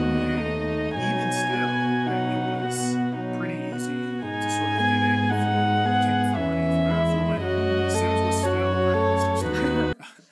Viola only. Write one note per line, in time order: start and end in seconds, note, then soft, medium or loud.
0.00 0.41 B3 soft
0.40 0.98 A3 soft
0.98 1.56 F#3 soft
1.54 2.11 B3 soft
2.10 2.65 F#3 soft
2.64 3.17 B3 soft
3.19 3.73 F#3 soft
3.72 4.25 B3 soft
4.25 4.81 G#3 soft
4.79 5.32 B3 soft
5.31 5.86 G#3 soft
5.84 6.38 B3 soft
6.38 6.93 E3 soft
6.91 7.42 G#3 soft
7.42 7.95 F#3 soft
7.93 8.46 A3 soft
8.44 8.95 F#3 soft
8.94 9.44 A3 soft
9.45 9.93 D#4 soft